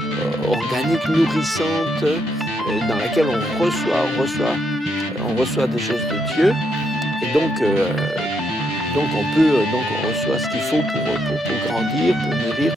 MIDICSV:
0, 0, Header, 1, 4, 480
1, 0, Start_track
1, 0, Tempo, 412939
1, 128, Time_signature, 4, 2, 24, 8
1, 14815, End_track
2, 0, Start_track
2, 0, Title_t, "Lead electric guitar"
2, 0, Program_c, 0, 29
2, 0, Note_on_c, 0, 69, 100
2, 122, Note_off_c, 0, 69, 0
2, 629, Note_on_c, 0, 81, 118
2, 710, Note_off_c, 0, 81, 0
2, 715, Note_on_c, 0, 84, 87
2, 860, Note_off_c, 0, 84, 0
2, 860, Note_on_c, 0, 81, 101
2, 971, Note_off_c, 0, 81, 0
2, 974, Note_on_c, 0, 77, 81
2, 1097, Note_off_c, 0, 77, 0
2, 1097, Note_on_c, 0, 74, 88
2, 1225, Note_off_c, 0, 74, 0
2, 1225, Note_on_c, 0, 77, 89
2, 1324, Note_off_c, 0, 77, 0
2, 1324, Note_on_c, 0, 74, 104
2, 1470, Note_off_c, 0, 74, 0
2, 1470, Note_on_c, 0, 72, 98
2, 1581, Note_off_c, 0, 72, 0
2, 1581, Note_on_c, 0, 69, 86
2, 1808, Note_off_c, 0, 69, 0
2, 1823, Note_on_c, 0, 74, 105
2, 2282, Note_off_c, 0, 74, 0
2, 2803, Note_on_c, 0, 81, 120
2, 3019, Note_off_c, 0, 81, 0
2, 3023, Note_on_c, 0, 84, 87
2, 3133, Note_off_c, 0, 84, 0
2, 3138, Note_on_c, 0, 81, 93
2, 3251, Note_off_c, 0, 81, 0
2, 3268, Note_on_c, 0, 77, 88
2, 3376, Note_off_c, 0, 77, 0
2, 3395, Note_on_c, 0, 74, 98
2, 3488, Note_off_c, 0, 74, 0
2, 3492, Note_on_c, 0, 77, 91
2, 3629, Note_off_c, 0, 77, 0
2, 3629, Note_on_c, 0, 74, 103
2, 3737, Note_off_c, 0, 74, 0
2, 3759, Note_on_c, 0, 72, 97
2, 3862, Note_off_c, 0, 72, 0
2, 3888, Note_on_c, 0, 69, 88
2, 4001, Note_off_c, 0, 69, 0
2, 4001, Note_on_c, 0, 72, 103
2, 4098, Note_off_c, 0, 72, 0
2, 4098, Note_on_c, 0, 69, 109
2, 4212, Note_off_c, 0, 69, 0
2, 4223, Note_on_c, 0, 65, 89
2, 4334, Note_off_c, 0, 65, 0
2, 4365, Note_on_c, 0, 62, 94
2, 4466, Note_off_c, 0, 62, 0
2, 4477, Note_on_c, 0, 62, 114
2, 5864, Note_off_c, 0, 62, 0
2, 6867, Note_on_c, 0, 74, 96
2, 7094, Note_off_c, 0, 74, 0
2, 7106, Note_on_c, 0, 76, 100
2, 7334, Note_off_c, 0, 76, 0
2, 7339, Note_on_c, 0, 78, 90
2, 7564, Note_off_c, 0, 78, 0
2, 7569, Note_on_c, 0, 81, 93
2, 8969, Note_off_c, 0, 81, 0
2, 9279, Note_on_c, 0, 74, 111
2, 9501, Note_off_c, 0, 74, 0
2, 9514, Note_on_c, 0, 77, 89
2, 9738, Note_off_c, 0, 77, 0
2, 9754, Note_on_c, 0, 81, 108
2, 10211, Note_off_c, 0, 81, 0
2, 10236, Note_on_c, 0, 81, 127
2, 11621, Note_off_c, 0, 81, 0
2, 11667, Note_on_c, 0, 74, 103
2, 12135, Note_off_c, 0, 74, 0
2, 12139, Note_on_c, 0, 76, 113
2, 12630, Note_off_c, 0, 76, 0
2, 12656, Note_on_c, 0, 76, 96
2, 12970, Note_off_c, 0, 76, 0
2, 12977, Note_on_c, 0, 74, 104
2, 13309, Note_off_c, 0, 74, 0
2, 13361, Note_on_c, 0, 74, 87
2, 13592, Note_off_c, 0, 74, 0
2, 13599, Note_on_c, 0, 78, 127
2, 14316, Note_on_c, 0, 74, 99
2, 14324, Note_off_c, 0, 78, 0
2, 14535, Note_off_c, 0, 74, 0
2, 14549, Note_on_c, 0, 74, 100
2, 14815, Note_off_c, 0, 74, 0
2, 14815, End_track
3, 0, Start_track
3, 0, Title_t, "Distorted electric guitar"
3, 0, Program_c, 1, 30
3, 10, Note_on_c, 1, 57, 72
3, 11, Note_on_c, 1, 50, 61
3, 114, Note_off_c, 1, 50, 0
3, 120, Note_off_c, 1, 57, 0
3, 128, Note_on_c, 1, 50, 96
3, 134, Note_on_c, 1, 57, 106
3, 241, Note_off_c, 1, 50, 0
3, 244, Note_off_c, 1, 57, 0
3, 253, Note_on_c, 1, 50, 62
3, 264, Note_on_c, 1, 57, 71
3, 358, Note_off_c, 1, 50, 0
3, 364, Note_off_c, 1, 57, 0
3, 372, Note_on_c, 1, 50, 59
3, 378, Note_on_c, 1, 57, 73
3, 478, Note_off_c, 1, 57, 0
3, 483, Note_off_c, 1, 50, 0
3, 492, Note_on_c, 1, 57, 72
3, 497, Note_on_c, 1, 50, 75
3, 602, Note_off_c, 1, 50, 0
3, 610, Note_off_c, 1, 57, 0
3, 723, Note_on_c, 1, 60, 99
3, 731, Note_on_c, 1, 67, 97
3, 732, Note_on_c, 1, 72, 99
3, 959, Note_off_c, 1, 60, 0
3, 962, Note_off_c, 1, 67, 0
3, 963, Note_off_c, 1, 72, 0
3, 968, Note_on_c, 1, 50, 62
3, 969, Note_on_c, 1, 57, 69
3, 1080, Note_off_c, 1, 50, 0
3, 1089, Note_off_c, 1, 57, 0
3, 1208, Note_on_c, 1, 50, 63
3, 1212, Note_on_c, 1, 57, 70
3, 1310, Note_off_c, 1, 50, 0
3, 1312, Note_off_c, 1, 57, 0
3, 1324, Note_on_c, 1, 50, 101
3, 1325, Note_on_c, 1, 57, 113
3, 1435, Note_off_c, 1, 50, 0
3, 1440, Note_off_c, 1, 57, 0
3, 1449, Note_on_c, 1, 50, 57
3, 1453, Note_on_c, 1, 57, 69
3, 1641, Note_off_c, 1, 50, 0
3, 1643, Note_off_c, 1, 57, 0
3, 1807, Note_on_c, 1, 55, 81
3, 1809, Note_on_c, 1, 62, 84
3, 1814, Note_on_c, 1, 67, 93
3, 2041, Note_off_c, 1, 55, 0
3, 2042, Note_off_c, 1, 62, 0
3, 2044, Note_off_c, 1, 67, 0
3, 2170, Note_on_c, 1, 57, 74
3, 2171, Note_on_c, 1, 50, 64
3, 2264, Note_off_c, 1, 57, 0
3, 2267, Note_off_c, 1, 50, 0
3, 2278, Note_on_c, 1, 57, 74
3, 2281, Note_on_c, 1, 50, 64
3, 2387, Note_off_c, 1, 50, 0
3, 2388, Note_off_c, 1, 57, 0
3, 2392, Note_on_c, 1, 53, 93
3, 2393, Note_on_c, 1, 60, 113
3, 2501, Note_off_c, 1, 53, 0
3, 2506, Note_on_c, 1, 50, 62
3, 2510, Note_off_c, 1, 60, 0
3, 2514, Note_on_c, 1, 57, 75
3, 2624, Note_off_c, 1, 50, 0
3, 2629, Note_off_c, 1, 57, 0
3, 2638, Note_on_c, 1, 50, 62
3, 2643, Note_on_c, 1, 57, 66
3, 2836, Note_off_c, 1, 50, 0
3, 2839, Note_off_c, 1, 57, 0
3, 2874, Note_on_c, 1, 57, 80
3, 2874, Note_on_c, 1, 64, 95
3, 2995, Note_off_c, 1, 57, 0
3, 2995, Note_off_c, 1, 64, 0
3, 3102, Note_on_c, 1, 50, 66
3, 3110, Note_on_c, 1, 57, 71
3, 3225, Note_off_c, 1, 50, 0
3, 3228, Note_off_c, 1, 57, 0
3, 3239, Note_on_c, 1, 50, 73
3, 3241, Note_on_c, 1, 57, 74
3, 3437, Note_off_c, 1, 50, 0
3, 3438, Note_off_c, 1, 57, 0
3, 3475, Note_on_c, 1, 60, 96
3, 3478, Note_on_c, 1, 67, 97
3, 3585, Note_off_c, 1, 60, 0
3, 3589, Note_on_c, 1, 57, 65
3, 3590, Note_on_c, 1, 50, 60
3, 3598, Note_off_c, 1, 67, 0
3, 3793, Note_off_c, 1, 50, 0
3, 3793, Note_off_c, 1, 57, 0
3, 3831, Note_on_c, 1, 50, 60
3, 3842, Note_on_c, 1, 57, 67
3, 3937, Note_off_c, 1, 50, 0
3, 3944, Note_off_c, 1, 57, 0
3, 3951, Note_on_c, 1, 50, 82
3, 3958, Note_on_c, 1, 57, 100
3, 4068, Note_off_c, 1, 57, 0
3, 4070, Note_off_c, 1, 50, 0
3, 4082, Note_on_c, 1, 57, 69
3, 4084, Note_on_c, 1, 50, 62
3, 4191, Note_off_c, 1, 50, 0
3, 4195, Note_off_c, 1, 57, 0
3, 4205, Note_on_c, 1, 50, 63
3, 4209, Note_on_c, 1, 57, 72
3, 4317, Note_off_c, 1, 50, 0
3, 4322, Note_off_c, 1, 57, 0
3, 4331, Note_on_c, 1, 50, 72
3, 4336, Note_on_c, 1, 57, 85
3, 4444, Note_off_c, 1, 50, 0
3, 4454, Note_off_c, 1, 57, 0
3, 4576, Note_on_c, 1, 60, 97
3, 4580, Note_on_c, 1, 67, 93
3, 4587, Note_on_c, 1, 72, 105
3, 4808, Note_off_c, 1, 60, 0
3, 4809, Note_off_c, 1, 67, 0
3, 4813, Note_off_c, 1, 72, 0
3, 4818, Note_on_c, 1, 50, 55
3, 4821, Note_on_c, 1, 57, 71
3, 4922, Note_off_c, 1, 50, 0
3, 4937, Note_off_c, 1, 57, 0
3, 5045, Note_on_c, 1, 50, 62
3, 5051, Note_on_c, 1, 57, 78
3, 5165, Note_off_c, 1, 50, 0
3, 5168, Note_off_c, 1, 57, 0
3, 5179, Note_on_c, 1, 50, 89
3, 5182, Note_on_c, 1, 57, 98
3, 5277, Note_off_c, 1, 50, 0
3, 5286, Note_off_c, 1, 57, 0
3, 5291, Note_on_c, 1, 50, 62
3, 5300, Note_on_c, 1, 57, 67
3, 5484, Note_off_c, 1, 50, 0
3, 5489, Note_off_c, 1, 57, 0
3, 5648, Note_on_c, 1, 55, 96
3, 5654, Note_on_c, 1, 62, 93
3, 5654, Note_on_c, 1, 67, 95
3, 5884, Note_off_c, 1, 55, 0
3, 5887, Note_off_c, 1, 62, 0
3, 5887, Note_off_c, 1, 67, 0
3, 6010, Note_on_c, 1, 50, 70
3, 6010, Note_on_c, 1, 57, 69
3, 6125, Note_off_c, 1, 50, 0
3, 6128, Note_off_c, 1, 57, 0
3, 6139, Note_on_c, 1, 50, 74
3, 6142, Note_on_c, 1, 57, 79
3, 6236, Note_off_c, 1, 50, 0
3, 6241, Note_on_c, 1, 53, 95
3, 6243, Note_off_c, 1, 57, 0
3, 6248, Note_on_c, 1, 60, 104
3, 6361, Note_off_c, 1, 53, 0
3, 6364, Note_off_c, 1, 60, 0
3, 6370, Note_on_c, 1, 50, 64
3, 6375, Note_on_c, 1, 57, 73
3, 6484, Note_off_c, 1, 50, 0
3, 6484, Note_off_c, 1, 57, 0
3, 6498, Note_on_c, 1, 50, 67
3, 6498, Note_on_c, 1, 57, 74
3, 6688, Note_off_c, 1, 50, 0
3, 6689, Note_off_c, 1, 57, 0
3, 6720, Note_on_c, 1, 64, 105
3, 6722, Note_on_c, 1, 57, 91
3, 6840, Note_off_c, 1, 64, 0
3, 6841, Note_off_c, 1, 57, 0
3, 6964, Note_on_c, 1, 50, 54
3, 6965, Note_on_c, 1, 57, 74
3, 7068, Note_off_c, 1, 50, 0
3, 7069, Note_off_c, 1, 57, 0
3, 7082, Note_on_c, 1, 50, 77
3, 7083, Note_on_c, 1, 57, 70
3, 7281, Note_off_c, 1, 50, 0
3, 7281, Note_off_c, 1, 57, 0
3, 7314, Note_on_c, 1, 60, 91
3, 7320, Note_on_c, 1, 67, 98
3, 7437, Note_off_c, 1, 60, 0
3, 7439, Note_on_c, 1, 50, 67
3, 7441, Note_off_c, 1, 67, 0
3, 7444, Note_on_c, 1, 57, 67
3, 7639, Note_off_c, 1, 50, 0
3, 7642, Note_off_c, 1, 57, 0
3, 7683, Note_on_c, 1, 50, 57
3, 7688, Note_on_c, 1, 57, 76
3, 7794, Note_off_c, 1, 50, 0
3, 7799, Note_off_c, 1, 57, 0
3, 7808, Note_on_c, 1, 50, 99
3, 7813, Note_on_c, 1, 57, 104
3, 7911, Note_off_c, 1, 50, 0
3, 7921, Note_off_c, 1, 57, 0
3, 7925, Note_on_c, 1, 50, 61
3, 7935, Note_on_c, 1, 57, 79
3, 8038, Note_off_c, 1, 50, 0
3, 8049, Note_off_c, 1, 57, 0
3, 8052, Note_on_c, 1, 50, 72
3, 8063, Note_on_c, 1, 57, 81
3, 8156, Note_off_c, 1, 50, 0
3, 8162, Note_off_c, 1, 57, 0
3, 8170, Note_on_c, 1, 50, 75
3, 8176, Note_on_c, 1, 57, 73
3, 8272, Note_off_c, 1, 50, 0
3, 8296, Note_off_c, 1, 57, 0
3, 8401, Note_on_c, 1, 60, 86
3, 8411, Note_on_c, 1, 67, 100
3, 8413, Note_on_c, 1, 72, 105
3, 8641, Note_off_c, 1, 60, 0
3, 8641, Note_on_c, 1, 50, 63
3, 8646, Note_off_c, 1, 67, 0
3, 8647, Note_off_c, 1, 72, 0
3, 8649, Note_on_c, 1, 57, 68
3, 8755, Note_off_c, 1, 50, 0
3, 8772, Note_off_c, 1, 57, 0
3, 8889, Note_on_c, 1, 50, 75
3, 8890, Note_on_c, 1, 57, 66
3, 9004, Note_off_c, 1, 50, 0
3, 9009, Note_off_c, 1, 57, 0
3, 9018, Note_on_c, 1, 50, 91
3, 9023, Note_on_c, 1, 57, 119
3, 9126, Note_off_c, 1, 57, 0
3, 9130, Note_off_c, 1, 50, 0
3, 9140, Note_on_c, 1, 57, 59
3, 9142, Note_on_c, 1, 50, 73
3, 9330, Note_off_c, 1, 57, 0
3, 9331, Note_off_c, 1, 50, 0
3, 9492, Note_on_c, 1, 55, 84
3, 9502, Note_on_c, 1, 62, 92
3, 9507, Note_on_c, 1, 67, 92
3, 9727, Note_off_c, 1, 55, 0
3, 9731, Note_off_c, 1, 62, 0
3, 9734, Note_off_c, 1, 67, 0
3, 9739, Note_on_c, 1, 53, 81
3, 9740, Note_on_c, 1, 60, 104
3, 9850, Note_off_c, 1, 53, 0
3, 9850, Note_off_c, 1, 60, 0
3, 9865, Note_on_c, 1, 57, 96
3, 9868, Note_on_c, 1, 64, 111
3, 9973, Note_off_c, 1, 57, 0
3, 9975, Note_off_c, 1, 64, 0
3, 9976, Note_on_c, 1, 50, 106
3, 9987, Note_on_c, 1, 57, 114
3, 10088, Note_off_c, 1, 50, 0
3, 10089, Note_off_c, 1, 57, 0
3, 10094, Note_on_c, 1, 55, 103
3, 10095, Note_on_c, 1, 62, 112
3, 10203, Note_on_c, 1, 53, 85
3, 10205, Note_off_c, 1, 55, 0
3, 10205, Note_off_c, 1, 62, 0
3, 10209, Note_on_c, 1, 60, 105
3, 10209, Note_on_c, 1, 65, 102
3, 10434, Note_off_c, 1, 53, 0
3, 10438, Note_on_c, 1, 50, 98
3, 10442, Note_off_c, 1, 60, 0
3, 10442, Note_off_c, 1, 65, 0
3, 10446, Note_on_c, 1, 62, 110
3, 10447, Note_on_c, 1, 57, 106
3, 11150, Note_off_c, 1, 62, 0
3, 11154, Note_off_c, 1, 57, 0
3, 11159, Note_off_c, 1, 50, 0
3, 11159, Note_on_c, 1, 55, 92
3, 11164, Note_on_c, 1, 62, 89
3, 11168, Note_on_c, 1, 67, 97
3, 11396, Note_off_c, 1, 55, 0
3, 11400, Note_off_c, 1, 62, 0
3, 11401, Note_on_c, 1, 56, 90
3, 11404, Note_off_c, 1, 67, 0
3, 11405, Note_on_c, 1, 63, 93
3, 11413, Note_on_c, 1, 68, 101
3, 11640, Note_off_c, 1, 56, 0
3, 11640, Note_on_c, 1, 50, 96
3, 11642, Note_off_c, 1, 63, 0
3, 11646, Note_off_c, 1, 68, 0
3, 11648, Note_on_c, 1, 57, 111
3, 11757, Note_off_c, 1, 50, 0
3, 11760, Note_off_c, 1, 57, 0
3, 11771, Note_on_c, 1, 50, 63
3, 11774, Note_on_c, 1, 57, 68
3, 11873, Note_off_c, 1, 57, 0
3, 11875, Note_off_c, 1, 50, 0
3, 11887, Note_on_c, 1, 57, 75
3, 11889, Note_on_c, 1, 50, 68
3, 11994, Note_off_c, 1, 50, 0
3, 12003, Note_off_c, 1, 57, 0
3, 12008, Note_on_c, 1, 50, 73
3, 12017, Note_on_c, 1, 57, 82
3, 12118, Note_off_c, 1, 50, 0
3, 12135, Note_off_c, 1, 57, 0
3, 12246, Note_on_c, 1, 60, 97
3, 12258, Note_on_c, 1, 72, 95
3, 12259, Note_on_c, 1, 67, 98
3, 12482, Note_off_c, 1, 60, 0
3, 12488, Note_off_c, 1, 67, 0
3, 12488, Note_off_c, 1, 72, 0
3, 12501, Note_on_c, 1, 50, 57
3, 12501, Note_on_c, 1, 57, 75
3, 12597, Note_off_c, 1, 50, 0
3, 12617, Note_off_c, 1, 57, 0
3, 12729, Note_on_c, 1, 50, 62
3, 12742, Note_on_c, 1, 57, 73
3, 12837, Note_off_c, 1, 50, 0
3, 12842, Note_off_c, 1, 57, 0
3, 12851, Note_on_c, 1, 50, 97
3, 12856, Note_on_c, 1, 57, 112
3, 12953, Note_off_c, 1, 57, 0
3, 12956, Note_off_c, 1, 50, 0
3, 12967, Note_on_c, 1, 57, 68
3, 12970, Note_on_c, 1, 50, 60
3, 13161, Note_off_c, 1, 57, 0
3, 13162, Note_off_c, 1, 50, 0
3, 13309, Note_on_c, 1, 55, 89
3, 13321, Note_on_c, 1, 67, 98
3, 13322, Note_on_c, 1, 62, 94
3, 13552, Note_off_c, 1, 55, 0
3, 13558, Note_off_c, 1, 67, 0
3, 13559, Note_off_c, 1, 62, 0
3, 13675, Note_on_c, 1, 50, 60
3, 13686, Note_on_c, 1, 57, 75
3, 13789, Note_off_c, 1, 50, 0
3, 13794, Note_off_c, 1, 57, 0
3, 13803, Note_on_c, 1, 50, 60
3, 13808, Note_on_c, 1, 57, 81
3, 13919, Note_off_c, 1, 50, 0
3, 13923, Note_on_c, 1, 53, 97
3, 13924, Note_off_c, 1, 57, 0
3, 13929, Note_on_c, 1, 60, 104
3, 14039, Note_off_c, 1, 53, 0
3, 14042, Note_off_c, 1, 60, 0
3, 14048, Note_on_c, 1, 50, 73
3, 14053, Note_on_c, 1, 57, 74
3, 14162, Note_off_c, 1, 50, 0
3, 14163, Note_off_c, 1, 57, 0
3, 14176, Note_on_c, 1, 50, 65
3, 14177, Note_on_c, 1, 57, 68
3, 14364, Note_off_c, 1, 50, 0
3, 14365, Note_off_c, 1, 57, 0
3, 14407, Note_on_c, 1, 57, 84
3, 14417, Note_on_c, 1, 64, 99
3, 14521, Note_off_c, 1, 57, 0
3, 14525, Note_off_c, 1, 64, 0
3, 14660, Note_on_c, 1, 50, 70
3, 14668, Note_on_c, 1, 57, 75
3, 14773, Note_off_c, 1, 57, 0
3, 14774, Note_off_c, 1, 50, 0
3, 14815, End_track
4, 0, Start_track
4, 0, Title_t, "Muted distorted electric guitar strokes"
4, 616, Note_on_c, 9, 29, 60
4, 733, Note_off_c, 9, 29, 0
4, 1094, Note_on_c, 9, 29, 54
4, 1210, Note_off_c, 9, 29, 0
4, 2034, Note_on_c, 9, 29, 57
4, 2150, Note_off_c, 9, 29, 0
4, 2992, Note_on_c, 9, 29, 54
4, 3109, Note_off_c, 9, 29, 0
4, 4457, Note_on_c, 9, 29, 58
4, 4574, Note_off_c, 9, 29, 0
4, 4936, Note_on_c, 9, 29, 50
4, 5052, Note_off_c, 9, 29, 0
4, 5888, Note_on_c, 9, 29, 65
4, 6004, Note_off_c, 9, 29, 0
4, 6854, Note_on_c, 9, 29, 50
4, 6970, Note_off_c, 9, 29, 0
4, 8286, Note_on_c, 9, 29, 62
4, 8402, Note_off_c, 9, 29, 0
4, 8769, Note_on_c, 9, 29, 57
4, 8885, Note_off_c, 9, 29, 0
4, 12132, Note_on_c, 9, 29, 60
4, 12248, Note_off_c, 9, 29, 0
4, 12611, Note_on_c, 9, 29, 55
4, 12727, Note_off_c, 9, 29, 0
4, 13572, Note_on_c, 9, 29, 56
4, 13688, Note_off_c, 9, 29, 0
4, 14546, Note_on_c, 9, 29, 58
4, 14662, Note_off_c, 9, 29, 0
4, 14815, End_track
0, 0, End_of_file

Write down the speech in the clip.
organique, nourrissante, dans laquelle on reçoit, reçoit, on reçoit des choses de Dieu, et donc, donc on peut, donc on reçoit ce qu'il faut pour, pour, pour grandir, pour mûrir,